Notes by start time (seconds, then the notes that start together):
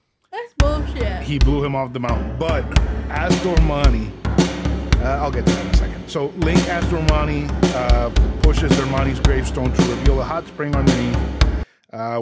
0.60 kick, floor tom
1.00 floor tom
1.41 kick
2.09 floor tom
2.49 floor tom
2.76 kick, floor tom
3.16 floor tom
3.30 snare
3.57 kick
3.84 kick
4.25 floor tom
4.38 snare
4.65 floor tom
4.92 kick, floor tom
5.33 floor tom
5.47 snare
5.74 kick
6.42 floor tom
6.55 snare
6.82 floor tom
7.09 kick, floor tom
7.49 floor tom
7.63 snare
7.90 kick
8.16 kick, floor tom
8.44 kick
8.57 floor tom
8.71 snare
8.98 floor tom
9.25 kick, floor tom
9.65 floor tom
9.79 snare
10.06 kick
10.73 floor tom
10.87 snare
11.14 floor tom
11.41 kick, floor tom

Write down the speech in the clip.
That's bullshit. he blew him off the mountain. But as Darmani, uh, I'll get to that in a second. So Link, as Darmani, uh, pushes Darmani's gravestone to reveal a hot spring underneath. Uh,